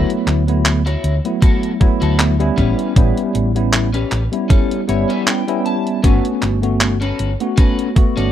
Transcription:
Already playing: F#3 A3 B3 E4
0.10 closed hi-hat
0.27 D2, muted clean electric guitar stroke, clap, closed hi-hat
0.47 F#3 A3 B3 E4, closed hi-hat
0.65 clap, closed hi-hat
0.86 E4 F#4 C#5, closed hi-hat
1.04 D2, closed hi-hat
1.24 F#3 A3 B3 E4, closed hi-hat
1.42 E4 F#4 A4, kick, closed hi-hat
1.63 closed hi-hat
1.80 F#3 A3 B3 E4, kick, closed hi-hat
2.01 D2 E4 F#4 A4, closed hi-hat
2.19 clap, closed hi-hat
2.39 G3 B3 C#4 E4, muted clean electric guitar stroke, closed hi-hat
2.57 A1 C#4 G4 B4, kick, closed hi-hat
2.79 closed hi-hat
2.96 A1 G3 B3 C#4 E4, kick, closed hi-hat
3.17 closed hi-hat
3.34 A1, muted clean electric guitar stroke, closed hi-hat
3.55 G3 B3 C#4 E4, closed hi-hat
3.73 clap, closed hi-hat
3.94 C#4 G4 B4, closed hi-hat
4.12 A1, clap, closed hi-hat
4.32 G3 B3 C#4 E4, closed hi-hat
4.49 C#4 G4 A4, kick, closed hi-hat
4.71 closed hi-hat
4.88 G1 G3 B3 C#4 E4 C#5, closed hi-hat
5.09 C#4 G4 B4 E5, closed hi-hat
5.27 G5, clap, closed hi-hat
5.47 G3 B3 C#4 E4, muted clean electric guitar stroke, closed hi-hat
5.66 A5, closed hi-hat
5.87 closed hi-hat
6.03 G1 A3 B3 C#4 F#4 A4 B4, kick, closed hi-hat
6.25 closed hi-hat
6.42 G1, muted clean electric guitar stroke, clap, closed hi-hat
6.62 A3 B3 C#4 F#4, closed hi-hat
6.81 clap, closed hi-hat
7.01 C#4 F#4 A4 B4, closed hi-hat
7.19 G1, closed hi-hat
7.40 A3 B3 C#4 F#4, closed hi-hat
7.57 C#4 F#4 A4 B4, kick, closed hi-hat
7.79 closed hi-hat
7.96 A3 B3 F#4, kick, closed hi-hat
8.17 G1 C#4 F#4 A4 D5, closed hi-hat

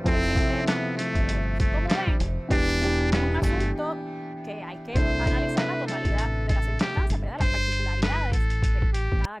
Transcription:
0.04 F1 F3 C4 E4 A4, kick, closed hi-hat
0.35 C3 F3 E4 A4, kick, closed hi-hat
0.67 B3, snare, closed hi-hat
0.97 A3, snare, closed hi-hat
1.15 G1, kick, closed hi-hat
1.29 closed hi-hat
1.60 A3, kick, closed hi-hat
1.88 G3, snare, closed hi-hat
2.07 kick
2.20 F1, closed hi-hat
2.49 E1 E3 B3 D4 G4, kick, closed hi-hat
2.69 closed hi-hat
2.82 E3 B3 D4 G4, closed hi-hat
3.12 B3, snare, closed hi-hat
3.42 G1 A3, kick, snare, closed hi-hat
3.60 closed hi-hat
4.95 C2 C3 A3 D4 E4 C5, kick, closed hi-hat
5.25 C3 A3 D4 E4, kick, closed hi-hat
5.57 B4, snare, closed hi-hat
5.87 A4, snare, closed hi-hat
6.05 A1, kick, closed hi-hat
6.18 closed hi-hat
6.49 A4, kick, closed hi-hat
6.79 G4, snare, closed hi-hat
6.97 kick
7.10 G1, closed hi-hat
7.40 G1 C5, kick, closed hi-hat
7.72 closed hi-hat
8.02 B4, snare, closed hi-hat
8.32 A1 A4, kick, closed hi-hat
8.50 closed hi-hat
8.63 kick, closed hi-hat
8.82 kick
8.93 G4, closed hi-hat
9.12 A1, kick

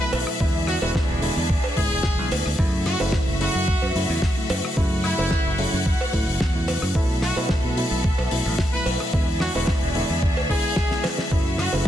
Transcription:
Already playing: B3 A4 E5
0.00 B2 F#3 A3 E4 B4
0.13 B1, open hi-hat, cowbell
0.27 cross-stick
0.40 E2 D3 G#3 B3 D4 E4 G#4, kick
0.67 F#4, cross-stick, open hi-hat
0.82 E1 D3 G#3 B3 E4 F#4, cowbell
0.95 kick, snare
1.09 E1
1.22 D3 G#3 B3 E4, open hi-hat
1.37 E2
1.50 kick
1.64 cowbell
1.76 G#2 D3 G#3 B3 E4 G#4, kick, open hi-hat
1.91 E1
2.03 kick, snare
2.18 B1 D3 G#3 B3 E4
2.32 D2, open hi-hat, cowbell
2.46 D2, cross-stick
2.58 F#2 C#3 F#3 A3 E4 F#4 E5, kick
2.86 F#4, cross-stick, snare, open hi-hat
3.00 F#1 C#3 F#3 A3 E4, cowbell
3.12 kick, snare
3.28 F#1
3.40 C#3 F#3 A3 E4 F#4, open hi-hat
3.55 F#2
3.68 kick
3.82 F#2, cowbell
3.95 F#2 C#3 F#3 A3 E4, open hi-hat
4.10 E2
4.22 kick, snare
4.37 C#3 F#3 A3 E4
4.50 F#2, open hi-hat, cowbell
4.65 cross-stick
4.76 F#2 C#3 F#3 A3 E4 F#5, kick
5.04 E4, cross-stick, open hi-hat
5.18 F#1 C#3 F#3 A3 E4, cowbell
5.31 kick, snare
5.46 F#1
5.58 C#3 F#3 A3 E4, open hi-hat
5.73 F#2
5.86 kick
6.01 cowbell
6.13 A2 C#3 F#3 A3 E4, kick, open hi-hat
6.28 F#1
6.41 E2, kick, snare
6.54 C#3 F#3 A3 E4
6.68 open hi-hat, cowbell
6.82 F#2, cross-stick
6.95 B1 B2 F#3 A3 B3 E4 A4 E5, kick
7.22 F#4, cross-stick, snare, open hi-hat
7.36 B2 F#3 A3 E4, cowbell
7.49 kick, snare
7.64 B2
7.77 B2 F#3 A3 E4, open hi-hat
7.91 B1
8.04 kick
8.18 B1, cowbell
8.31 B1 B2 F#3 A3 E4, open hi-hat
8.46 A1
8.58 kick, snare
8.73 B2 F#3 A3 E4 B4
8.86 B1, open hi-hat, cowbell
9.00 cross-stick
9.13 E2 D3 G#3 B3 D4 E4 G#4, kick
9.40 F#4, cross-stick, snare, open hi-hat
9.55 E1 D3 G#3 B3 E4 F#4, cowbell
9.67 kick, snare
9.82 E1
9.95 D3 G#3 B3 E4, open hi-hat
10.10 E2
10.22 kick
10.37 D2, cowbell
10.49 D3 G#3 B3 E4 G#4, kick, open hi-hat
10.76 kick, snare
10.91 D3 G#3 B3 E4, snare
11.04 snare, open hi-hat, cowbell
11.18 snare
11.31 F#2 C#3 F#3 A3 E4 F#4, kick
11.58 F#4, cross-stick, snare, open hi-hat
11.73 F#1 C#3 F#3 A3 E4, cowbell

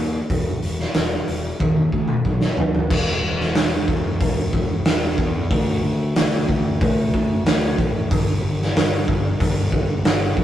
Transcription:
Already playing: D#2
0.30 E1, kick, open hi-hat
0.62 E1, open hi-hat
0.79 snare
0.94 E1, snare, open hi-hat
1.28 E1, open hi-hat
1.60 E1, kick, high tom
1.76 high tom
1.92 D2, kick
2.08 mid tom
2.25 B1, kick
2.41 snare
2.57 B1, floor tom
2.75 floor tom
2.90 E1, kick, crash
3.22 E1
3.40 snare
3.55 E1, snare, open hi-hat
3.88 E1, kick
4.21 E1, kick, open hi-hat
4.53 kick
4.85 E1, snare, open hi-hat
5.18 E2, kick
5.51 D2, kick, open hi-hat
5.84 D2
6.16 D2, snare, open hi-hat
6.48 D2, kick
6.81 D2, kick, open hi-hat
7.14 kick
7.46 D2, snare, open hi-hat
7.78 A1, kick
8.11 G1, kick, open hi-hat
8.42 G1
8.62 snare
8.76 G1, snare, open hi-hat
9.08 G1, kick
9.40 G1, kick, open hi-hat
9.72 kick
10.05 G1, snare, open hi-hat
10.37 B1, kick

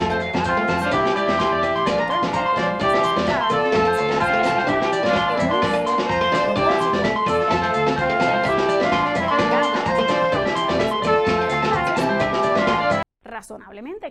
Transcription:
Already playing: F4 A4
0.00 F2
0.09 A3 C5, maracas
0.20 F5, maracas
0.33 F2 C4 A5, snare, low conga, low agogo, maracas
0.44 C4 F4 C5, kick, maracas
0.57 A3, high conga
0.68 F2 C4 A5, snare, low conga, low agogo, maracas
0.81 D4 F4 C5, snare, high conga
0.91 C2 D4 E4 G4 E5, kick, maracas
1.05 snare, low agogo, maracas
1.15 E4 G4 D5, high conga, maracas
1.27 E2 C4 E5, snare, high conga, maracas
1.38 A#3 C6, kick, snare, low agogo, maracas
1.51 E2 D5
1.62 C4 E5, low conga, maracas
1.76 A1 C6, maracas
1.86 A#1 A#3 D4 F4 D5, kick, snare, low agogo, maracas
1.98 A#3 A#5, maracas
2.10 C6, maracas
2.22 A#1 D4, snare, low conga, low agogo, maracas
2.33 F4 C5 A#5, kick, maracas
2.46 C6
2.56 A#1 D4 D5, snare, high conga, low conga, low agogo, maracas
2.69 high conga
2.79 C2 D4 E4 G4 D5, kick, maracas
2.93 E5, snare, low agogo
3.03 C6, low conga, maracas
3.16 E2 C4 D5, snare, high conga, maracas
3.25 C3 A3 E5, kick, snare, low agogo, maracas
3.41 C6
3.49 C2 A#3 F4 A4 D5, low conga, maracas
3.63 snare, maracas
3.72 F2 A3 A5, kick, snare, high conga, low agogo, maracas
3.85 A3 C5
3.97 D2 F5, maracas
4.09 C4 A5, snare, low agogo, maracas
4.19 C4 F4 C5, kick, maracas
4.33 A3
4.43 C2 C4 A5, snare, low conga, low agogo, maracas
4.58 C5, snare, high conga
4.66 C2 D4 E4 G4 E5, kick, maracas
4.81 snare, low agogo
4.92 D5, low conga, maracas
5.03 A1 C4 F4 D5, snare, high conga, maracas
5.07 D4
5.13 A1 A#3 C6, kick, snare, low agogo, maracas
5.28 D5
5.35 C4 E4
5.39 F2 C4 E5, high conga, low conga, maracas
5.47 D4 C6
5.51 A#3, maracas
5.62 A#1 A#3 D5, kick, snare, high conga, low agogo, maracas
5.73 A#3
5.86 C6, snare, maracas
5.98 D4, snare, low agogo, maracas
6.07 F2 F4 C5 A#5, kick
6.11 maracas
6.21 A#3 C6
6.32 D4 D5, snare, low conga, low agogo, maracas
6.46 high conga
6.55 C2 D4 E4 G4 D5, kick, maracas
6.69 E5, snare, low agogo
6.80 C6, low conga, maracas
6.93 E2 C4 D5, snare, high conga
7.04 C3 A3 E5, kick, snare, low agogo, maracas
7.16 C6
7.26 E2 A#3 F4 A4 D5, high conga, low conga, maracas
7.40 snare, maracas
7.50 F2 F3 A5, kick, snare, high conga, low agogo, maracas
7.62 A3 C5
7.74 D2 F5, maracas
7.86 C4 A5, snare, low agogo, maracas
7.96 C4 F4 C5, kick, maracas
8.09 A3
8.20 C2 C4 A5, snare, low conga, low agogo, maracas
8.33 C5, high conga
8.43 C2 D4 E4 G4 E5, kick, maracas
8.58 snare, low agogo
8.68 D5, low conga, maracas
8.80 A1 C4 D4 F4 E5, snare, maracas
8.92 A1 A#3 C6, kick, snare, low agogo, maracas
9.05 D5, snare
9.15 F2 C4 E4 E5, high conga, low conga, maracas
9.28 A#3 D4 C6, maracas
9.38 A#1 A#3 D5, kick, snare, high conga, low agogo, maracas
9.51 A#3 A#5
9.62 C6, maracas
9.74 D4, snare, low agogo
9.86 A#1 F4 C5 A#5, kick, high conga, maracas
9.98 A#3 C6, high conga
10.08 D4 D5, snare, low conga, low agogo, maracas
10.21 snare, low conga, maracas
10.32 C2 D4 E4 G4 D5, kick, maracas
10.45 E5, snare, low agogo
10.55 C6, low conga, maracas
10.68 E2 C4 D5, snare, maracas
10.79 C3 A3 E5, kick, snare, low agogo, maracas
10.91 C6
11.02 E2 A#3 F4 A4 D5, high conga, low conga, maracas
11.15 maracas
11.25 F2 A3 A5, kick, snare, high conga, low agogo, maracas
11.38 A3 C5
11.49 D2 F5, snare, maracas
11.62 C4 A5, snare, low agogo, maracas
11.73 C4 F4, muted clean electric guitar stroke, kick, maracas
11.87 F3
11.96 C2 C4 E4 G4 A5, snare, low conga, low agogo, maracas
12.09 C5, high conga
12.19 C2 D4 E5, kick, maracas
12.33 snare, low agogo
12.43 D5, low conga, maracas
12.55 A1 C4 D4 F4 E5, snare, high conga, maracas
12.67 A1 A#3 C6, kick, snare, low agogo, maracas
12.80 D5
12.90 G2 C4 E4 E5, high conga, low conga, maracas

